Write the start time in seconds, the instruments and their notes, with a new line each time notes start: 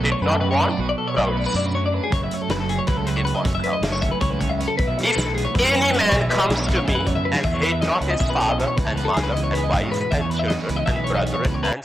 Already playing: fingered electric bass B1, clean electric guitar B2 F#3 A3 F#4
0.03 clean electric guitar D4 G#4
0.12 clean electric guitar C#5
0.21 fingered electric bass F#2, clean electric guitar F#4 B4
0.32 clean electric guitar A4
0.41 clean electric guitar F#2 B4
0.51 clean electric guitar C#5
0.61 clean electric guitar B3 B4
0.69 clean electric guitar D4 D5
0.78 fingered electric bass B1, clean electric guitar B2 F#4 B4
0.89 clean electric guitar D5
0.98 clean electric guitar A4
1.08 clean electric guitar C#5
1.16 fingered electric bass B1, clean electric guitar F#3 A3 D5
1.27 clean electric guitar B4
1.36 clean electric guitar B3 D5
1.44 clean electric guitar D4 B4
1.54 fingered electric bass F#2, clean electric guitar E4 D5
1.63 clean electric guitar F#4 B4
1.74 clean electric guitar F#2 C#5
1.86 clean electric guitar D5
1.92 clean electric guitar D4 B4
2.03 clean electric guitar G#4
2.10 fingered electric bass F#1, clean electric guitar F#2 E4 C#5, kick, closed hi-hat
2.24 clean electric guitar E5
2.31 clean electric guitar C#5, closed hi-hat
2.42 clean electric guitar A4
2.48 fingered electric bass F#1, clean electric guitar F#3 A3 B4, snare, closed hi-hat
2.60 clean electric guitar A4
2.69 clean electric guitar C#4 G#4, closed hi-hat
2.79 clean electric guitar C#5
2.87 fingered electric bass C#2, clean electric guitar E4 B4, kick, snare, closed hi-hat
2.97 clean electric guitar A4
3.05 clean electric guitar C#3 B4, closed hi-hat
3.16 clean electric guitar C#5
3.25 clean electric guitar C#4 B4, closed hi-hat
3.35 clean electric guitar D#5
3.43 fingered electric bass F#1, clean electric guitar F#2 E4 C#5, kick, closed hi-hat
3.55 clean electric guitar E5
3.63 clean electric guitar B4, closed hi-hat
3.73 clean electric guitar D#5
3.81 fingered electric bass F#1, clean electric guitar F#3 A3 E5, snare, closed hi-hat
3.92 clean electric guitar C#5
4.01 clean electric guitar C#4 E5, kick, closed hi-hat
4.11 clean electric guitar B4
4.21 fingered electric bass C#2, clean electric guitar E4 C#5, kick, closed hi-hat
4.30 clean electric guitar B4
4.39 clean electric guitar C#3 C#5, kick, closed hi-hat
4.49 clean electric guitar E5
4.59 clean electric guitar B3 C#5, closed hi-hat
4.68 clean electric guitar C#4 A4
4.77 fingered electric bass B1, clean electric guitar B2 E4 B4, kick, closed hi-hat
4.87 clean electric guitar E5
4.98 clean electric guitar C#5, snare, closed hi-hat
5.06 clean electric guitar A4
5.16 fingered electric bass B1, clean electric guitar E3 A3 B4, snare, closed hi-hat
5.25 clean electric guitar A4
5.35 clean electric guitar B3 G#4, closed hi-hat
5.45 clean electric guitar C#5
5.54 fingered electric bass F#2, clean electric guitar E4 B4, kick, closed hi-hat
5.64 clean electric guitar G#4
5.72 clean electric guitar F#2 B4, closed hi-hat
5.82 clean electric guitar C#5
5.91 clean electric guitar B3 B4, closed hi-hat
5.95 snare
6.00 clean electric guitar D#5
6.09 fingered electric bass B1, clean electric guitar B2 E4 C#5, kick, closed hi-hat
6.19 clean electric guitar E5
6.29 clean electric guitar B4, closed hi-hat
6.39 clean electric guitar D#5
6.48 fingered electric bass B1, clean electric guitar E3 A3 E5, snare, closed hi-hat
6.57 clean electric guitar C#5
6.67 clean electric guitar B3 E5, kick, snare, closed hi-hat
6.77 clean electric guitar C#5
6.86 fingered electric bass F#2, clean electric guitar E4 D#5, kick, closed hi-hat
6.95 clean electric guitar B4
7.06 clean electric guitar F#2 C#5, kick, closed hi-hat
7.15 clean electric guitar E5, high tom
7.25 clean electric guitar B3 B4
7.34 clean electric guitar G#4, snare
7.43 fingered electric bass E2, clean electric guitar E2 E5, kick, closed hi-hat
7.54 clean electric guitar C#5
7.63 clean electric guitar B4, closed hi-hat
7.72 clean electric guitar E5
7.81 clean electric guitar C#4 D#5, snare, closed hi-hat
7.92 clean electric guitar C#5
8.00 fingered electric bass C#2, clean electric guitar E3 B4, closed hi-hat
8.10 clean electric guitar D#5
8.19 fingered electric bass B1, clean electric guitar G#4 E5, kick, closed hi-hat
8.30 clean electric guitar B4
8.40 clean electric guitar C#5, closed hi-hat
8.49 clean electric guitar D#5
8.58 clean electric guitar B2 C#5, closed hi-hat
8.68 clean electric guitar C#5
8.76 fingered electric bass C#2, clean electric guitar E2 B4, kick, closed hi-hat
8.86 clean electric guitar C#5
8.95 clean electric guitar B4, closed hi-hat
9.05 clean electric guitar A4
9.14 fingered electric bass C#2, clean electric guitar C#4 G#4, snare, closed hi-hat
9.23 clean electric guitar B4
9.32 clean electric guitar E3 D#5, closed hi-hat
9.43 clean electric guitar C#5
9.53 clean electric guitar B4, closed hi-hat
9.57 clean electric guitar G#4
9.63 clean electric guitar D#5
9.72 fingered electric bass G#2, clean electric guitar E5, kick, closed hi-hat
9.83 clean electric guitar C#5
9.92 clean electric guitar B2 B4, closed hi-hat
10.01 clean electric guitar B4
10.11 fingered electric bass E2, clean electric guitar E2 E5, kick, closed hi-hat
10.21 clean electric guitar C#5
10.30 clean electric guitar B4, closed hi-hat
10.34 clean electric guitar B4
10.39 clean electric guitar E5
10.48 clean electric guitar B3 D#5, snare, closed hi-hat
10.58 clean electric guitar C#4 C#5
10.68 fingered electric bass C#2, clean electric guitar E3 B4, closed hi-hat
10.76 clean electric guitar D#5
10.86 fingered electric bass B1, clean electric guitar E5, kick, snare, closed hi-hat
10.90 clean electric guitar G#4
10.96 clean electric guitar B4
11.04 clean electric guitar C#5, closed hi-hat
11.14 clean electric guitar D#5
11.23 clean electric guitar B2 C#5, closed hi-hat
11.34 clean electric guitar C#5
11.44 fingered electric bass C#2, clean electric guitar E2 B4, kick, closed hi-hat
11.54 clean electric guitar C#5
11.63 clean electric guitar B4, closed hi-hat